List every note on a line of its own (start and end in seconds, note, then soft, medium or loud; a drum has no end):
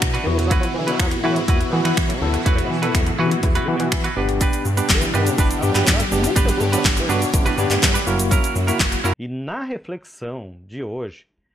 0.00 8.03 B2 medium
0.00 0.18 B2 loud
0.00 0.23 D3 medium
0.00 4.13 F#3 medium
0.00 0.17 B3 medium
0.00 0.17 D4 medium
0.00 0.23 D4 medium
0.00 4.13 E4 medium
0.00 0.18 F#4 medium
0.00 finger snap loud
0.00 muted clean electric guitar stroke soft
0.00 kick loud
0.00 closed hi-hat medium
0.14 0.26 D4 medium
0.14 0.25 F#4 medium
0.14 0.26 B4 medium
0.14 closed hi-hat medium
0.26 0.58 E2 loud
0.26 4.13 E3 medium
0.26 0.76 B3 loud
0.26 0.76 E4 medium
0.26 4.13 F#4 medium
0.26 0.77 F#4 loud
0.26 muted clean electric guitar stroke soft
0.38 muted clean electric guitar stroke soft
0.38 closed hi-hat medium
0.50 0.73 E4 medium
0.50 0.73 F#4 medium
0.50 0.74 B4 medium
0.50 kick loud
0.50 closed hi-hat medium
0.63 closed hi-hat medium
0.75 0.91 E3 loud
0.75 muted clean electric guitar stroke soft
0.87 1.17 B3 medium
0.87 1.17 E4 medium
0.87 0.98 E4 medium
0.87 1.17 F#4 loud
0.87 0.99 F#4 medium
0.87 0.99 B4 medium
0.87 closed hi-hat medium
0.99 1.16 E2 loud
0.99 finger snap loud
0.99 muted clean electric guitar stroke soft
0.99 kick loud
0.99 closed hi-hat medium
1.11 muted clean electric guitar stroke soft
1.11 closed hi-hat soft
1.24 1.40 E3 loud
1.24 1.44 B3 medium
1.24 1.42 E4 medium
1.24 1.44 E4 medium
1.24 1.44 F#4 loud
1.24 1.36 F#4 medium
1.24 1.35 B4 medium
1.36 muted clean electric guitar stroke soft
1.36 closed hi-hat medium
1.48 1.64 E2 loud
1.48 1.68 B3 medium
1.48 1.66 E4 medium
1.48 1.68 E4 medium
1.48 1.69 F#4 loud
1.48 1.61 F#4 medium
1.48 1.59 B4 medium
1.48 kick loud
1.48 closed hi-hat medium
1.61 muted clean electric guitar stroke medium
1.61 closed hi-hat soft
1.72 1.81 E3 loud
1.72 2.12 B3 medium
1.72 2.13 E4 medium
1.72 2.13 F#4 loud
1.72 muted clean electric guitar stroke soft
1.85 1.93 E3 medium
1.85 1.96 E4 medium
1.85 1.97 F#4 medium
1.85 1.97 B4 medium
1.85 finger snap medium
1.85 closed hi-hat soft
1.97 2.13 E3 loud
1.97 finger snap loud
1.97 muted clean electric guitar stroke soft
1.97 kick loud
1.97 closed hi-hat medium
2.09 muted clean electric guitar stroke soft
2.09 closed hi-hat medium
2.21 2.37 D2 medium
2.21 2.41 B3 medium
2.21 2.42 E4 medium
2.21 2.42 A4 loud
2.34 muted clean electric guitar stroke soft
2.34 closed hi-hat medium
2.46 2.62 E2 loud
2.46 2.76 B3 medium
2.46 2.68 E4 medium
2.46 2.76 E4 medium
2.46 2.76 F#4 loud
2.46 2.69 F#4 medium
2.46 2.69 B4 medium
2.46 kick loud
2.46 closed hi-hat medium
2.59 closed hi-hat medium
2.70 2.86 E3 medium
2.70 muted clean electric guitar stroke soft
2.82 3.12 B3 medium
2.82 3.12 E4 medium
2.82 2.93 E4 medium
2.82 2.94 F#4 medium
2.82 3.12 A4 medium
2.82 2.94 B4 medium
2.82 closed hi-hat medium
2.95 3.11 E2 loud
2.95 finger snap loud
2.95 muted clean electric guitar stroke soft
2.95 kick loud
2.95 closed hi-hat medium
3.07 muted clean electric guitar stroke soft
3.07 closed hi-hat soft
3.19 3.35 E3 loud
3.19 3.39 B3 medium
3.19 3.37 E4 medium
3.19 3.39 E4 medium
3.19 3.31 F#4 medium
3.19 3.39 F#4 loud
3.19 3.30 B4 medium
3.31 muted clean electric guitar stroke soft
3.31 closed hi-hat medium
3.43 3.59 E2 loud
3.43 3.63 B3 medium
3.43 3.64 E4 medium
3.43 3.64 F#4 medium
3.43 muted clean electric guitar stroke soft
3.43 kick loud
3.43 closed hi-hat medium
3.55 3.67 E4 medium
3.55 3.67 F#4 medium
3.55 3.68 B4 medium
3.55 closed hi-hat soft
3.68 3.76 E3 loud
3.68 4.08 B3 medium
3.68 4.08 E4 medium
3.68 4.08 F#4 medium
3.68 muted clean electric guitar stroke soft
3.80 3.88 E3 medium
3.80 muted clean electric guitar stroke soft
3.80 closed hi-hat soft
3.92 4.08 E3 loud
3.92 finger snap loud
3.92 muted clean electric guitar stroke soft
3.92 kick loud
3.92 closed hi-hat medium
4.04 4.16 E4 medium
4.04 4.17 F#4 medium
4.04 4.17 B4 medium
4.04 closed hi-hat medium
4.16 4.48 G1 loud
4.16 8.03 D3 medium
4.16 8.03 G3 medium
4.16 4.66 B3 medium
4.16 4.31 D4 medium
4.16 4.66 D4 medium
4.16 6.10 D4 medium
4.16 8.03 G4 medium
4.16 4.67 G4 loud
4.16 4.29 G4 medium
4.16 4.28 B4 medium
4.29 muted clean electric guitar stroke soft
4.29 closed hi-hat medium
4.41 4.63 D4 medium
4.41 4.64 G4 medium
4.41 4.64 B4 medium
4.41 kick loud
4.41 closed hi-hat medium
4.41 shaker medium
4.53 closed hi-hat medium
4.53 shaker medium
4.65 4.81 G2 medium
4.65 muted clean electric guitar stroke soft
4.65 shaker medium
4.77 5.07 B3 medium
4.77 5.08 D4 medium
4.77 4.88 D4 soft
4.77 5.08 G4 loud
4.77 4.89 G4 medium
4.77 4.90 B4 medium
4.77 closed hi-hat medium
4.77 shaker medium
4.89 5.06 G1 loud
4.89 muted clean electric guitar stroke soft
4.89 kick loud
4.89 snare loud
4.89 clap loud
4.89 closed hi-hat medium
4.89 shaker medium
5.02 muted clean electric guitar stroke soft
5.02 closed hi-hat soft
5.02 shaker soft
5.14 5.30 G2 loud
5.14 5.34 B3 medium
5.14 5.32 D4 medium
5.14 5.34 D4 medium
5.14 5.34 G4 loud
5.14 5.26 G4 medium
5.14 5.25 B4 medium
5.14 shaker medium
5.26 muted clean electric guitar stroke soft
5.26 closed hi-hat medium
5.26 shaker medium
5.38 5.54 G1 loud
5.38 5.58 B3 medium
5.38 5.56 D4 medium
5.38 5.58 D4 medium
5.38 5.59 E4 medium
5.38 5.50 G4 medium
5.38 5.49 B4 medium
5.38 kick loud
5.38 closed hi-hat medium
5.38 shaker medium
5.51 muted clean electric guitar stroke medium
5.51 closed hi-hat soft
5.51 shaker soft
5.63 5.71 G2 medium
5.63 6.03 B3 medium
5.63 6.03 D4 medium
5.63 6.03 G4 medium
5.63 muted clean electric guitar stroke soft
5.63 shaker medium
5.75 5.83 G2 medium
5.75 5.86 D4 medium
5.75 5.86 G4 medium
5.75 5.87 B4 medium
5.75 clap medium
5.75 closed hi-hat soft
5.75 shaker medium
5.87 6.03 G2 loud
5.87 muted clean electric guitar stroke soft
5.87 kick loud
5.87 snare medium
5.87 clap loud
5.87 closed hi-hat medium
5.87 shaker medium
5.99 muted clean electric guitar stroke soft
5.99 closed hi-hat medium
5.99 shaker medium
6.12 6.28 F#1 medium
6.12 6.32 B3 medium
6.12 6.32 D4 medium
6.12 6.32 G4 loud
6.12 8.05 C#5 medium
6.12 shaker medium
6.24 muted clean electric guitar stroke medium
6.24 closed hi-hat medium
6.24 shaker medium
6.36 6.52 G1 loud
6.36 6.66 B3 medium
6.36 6.58 D4 medium
6.36 6.66 D4 medium
6.36 6.66 G4 loud
6.36 6.59 G4 loud
6.36 6.59 B4 loud
6.36 kick loud
6.36 closed hi-hat medium
6.36 shaker medium
6.49 closed hi-hat medium
6.49 shaker medium
6.60 6.76 G2 loud
6.60 muted clean electric guitar stroke soft
6.60 shaker medium
6.72 7.03 B3 medium
6.72 7.03 D4 medium
6.72 6.83 D4 medium
6.72 7.03 G4 loud
6.72 6.84 G4 medium
6.72 6.85 B4 medium
6.72 closed hi-hat medium
6.72 shaker medium
6.85 7.01 G1 loud
6.85 muted clean electric guitar stroke soft
6.85 kick loud
6.85 snare loud
6.85 clap loud
6.85 closed hi-hat medium
6.85 shaker medium
6.97 muted clean electric guitar stroke soft
6.97 closed hi-hat soft
6.97 shaker soft
7.09 7.25 G2 loud
7.09 7.29 B3 medium
7.09 7.27 D4 medium
7.09 7.29 D4 medium
7.09 7.29 F#4 loud
7.09 7.21 G4 medium
7.09 7.20 B4 medium
7.09 shaker medium
7.21 muted clean electric guitar stroke medium
7.21 closed hi-hat medium
7.21 shaker medium
7.34 7.50 G1 loud
7.34 7.54 B3 medium
7.34 7.54 D4 medium
7.34 7.54 E4 loud
7.34 muted clean electric guitar stroke soft
7.34 kick loud
7.34 closed hi-hat medium
7.34 shaker medium
7.46 7.56 D4 medium
7.46 7.57 G4 medium
7.46 7.58 B4 medium
7.46 closed hi-hat soft
7.46 shaker soft
7.58 7.66 G2 medium
7.58 7.98 B3 medium
7.58 7.72 D4 medium
7.58 7.98 D4 medium
7.58 7.98 G4 medium
7.58 7.70 G4 medium
7.58 7.69 B4 medium
7.58 shaker medium
7.70 7.78 G2 loud
7.70 muted clean electric guitar stroke soft
7.70 clap medium
7.70 closed hi-hat soft
7.70 shaker medium
7.82 7.99 G2 loud
7.82 muted clean electric guitar stroke soft
7.82 kick loud
7.82 snare medium
7.82 clap loud
7.82 closed hi-hat medium
7.82 shaker medium
7.94 8.06 D4 medium
7.94 8.07 G4 medium
7.94 8.08 B4 medium
7.94 closed hi-hat medium
7.94 shaker medium
8.07 8.39 F#1 loud
8.07 9.14 C#3 medium
8.07 9.14 F#3 medium
8.07 8.57 A#3 loud
8.07 9.14 A#3 medium
8.07 8.21 C#4 medium
8.07 8.57 E4 medium
8.07 9.14 E4 medium
8.07 8.19 E4 medium
8.07 9.14 F#4 medium
8.07 8.57 F#4 loud
8.07 8.18 A#4 medium
8.07 shaker medium
8.19 muted clean electric guitar stroke medium
8.19 closed hi-hat medium
8.19 shaker medium
8.31 8.54 C#4 medium
8.31 8.54 E4 medium
8.31 8.54 A#4 medium
8.31 kick loud
8.31 closed hi-hat medium
8.31 shaker medium
8.44 closed hi-hat medium
8.44 shaker medium
8.55 8.72 F#2 medium
8.55 muted clean electric guitar stroke soft
8.55 shaker medium
8.67 8.98 A#3 medium
8.67 8.79 C#4 medium
8.67 8.98 E4 medium
8.67 8.79 E4 medium
8.67 8.98 F#4 loud
8.67 8.80 A#4 medium
8.67 closed hi-hat medium
8.67 shaker medium
8.80 8.96 F#1 loud
8.80 muted clean electric guitar stroke soft
8.80 kick loud
8.80 snare medium
8.80 clap loud
8.80 closed hi-hat medium
8.80 shaker medium
8.92 muted clean electric guitar stroke medium
8.92 closed hi-hat soft
8.92 shaker soft
9.04 9.14 F#2 loud
9.04 9.14 A#3 medium
9.04 9.14 C#4 medium
9.04 9.14 E4 medium
9.04 9.14 F#4 loud
9.04 9.14 A#4 loud
9.04 shaker medium